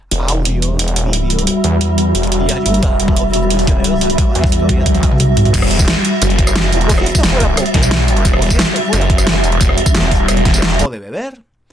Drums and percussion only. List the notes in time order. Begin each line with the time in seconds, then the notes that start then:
0.11 closed hi-hat
0.28 closed hi-hat
0.45 closed hi-hat
0.62 closed hi-hat
0.79 closed hi-hat
0.88 closed hi-hat
0.96 closed hi-hat
1.13 closed hi-hat
1.30 closed hi-hat
1.39 closed hi-hat
1.47 closed hi-hat
1.64 closed hi-hat
1.81 closed hi-hat
1.98 closed hi-hat
2.15 closed hi-hat
2.23 closed hi-hat
2.32 closed hi-hat
2.49 closed hi-hat
2.66 closed hi-hat
2.74 closed hi-hat
2.83 kick, closed hi-hat
3.00 closed hi-hat
3.08 kick
3.17 closed hi-hat
3.33 closed hi-hat
3.50 closed hi-hat
3.59 closed hi-hat
3.67 kick, closed hi-hat
3.84 closed hi-hat
4.01 closed hi-hat
4.10 closed hi-hat
4.18 kick, closed hi-hat
4.35 closed hi-hat
4.44 kick
4.52 closed hi-hat
4.69 kick, closed hi-hat
4.86 kick, closed hi-hat, high tom
4.95 closed hi-hat, high tom
5.03 kick, closed hi-hat
5.11 mid tom
5.20 closed hi-hat, mid tom
5.37 closed hi-hat, mid tom
5.45 closed hi-hat, mid tom
5.54 kick, closed hi-hat, crash, tambourine
5.62 cross-stick
5.71 closed hi-hat
5.79 kick, tambourine
5.88 snare, closed hi-hat, tambourine
6.05 closed hi-hat
6.22 closed hi-hat, tambourine
6.30 closed hi-hat
6.39 kick, closed hi-hat
6.47 cross-stick, tambourine
6.56 snare, closed hi-hat
6.73 closed hi-hat, tambourine
6.81 closed hi-hat
6.89 kick, closed hi-hat, tambourine
6.98 cross-stick
7.06 closed hi-hat
7.15 kick, tambourine
7.23 snare, closed hi-hat, tambourine
7.40 kick, closed hi-hat
7.57 cross-stick, closed hi-hat, tambourine
7.66 closed hi-hat
7.74 kick, snare, closed hi-hat
7.83 tambourine
7.91 snare, closed hi-hat
8.08 closed hi-hat, tambourine
8.17 closed hi-hat
8.25 kick, closed hi-hat, tambourine
8.34 cross-stick
8.42 closed hi-hat
8.50 kick, tambourine
8.59 snare, closed hi-hat, tambourine
8.76 closed hi-hat
8.93 closed hi-hat, tambourine
9.01 closed hi-hat
9.10 kick, closed hi-hat
9.18 cross-stick, tambourine
9.27 snare, closed hi-hat
9.44 closed hi-hat, tambourine
9.52 closed hi-hat
9.61 kick, closed hi-hat, tambourine
9.69 cross-stick
9.78 closed hi-hat
9.86 kick, tambourine
9.95 snare, closed hi-hat, tambourine
10.11 kick, closed hi-hat
10.28 cross-stick, closed hi-hat, tambourine
10.37 closed hi-hat
10.45 kick, snare, closed hi-hat, tambourine
10.54 tambourine
10.62 snare, closed hi-hat
10.79 closed hi-hat, tambourine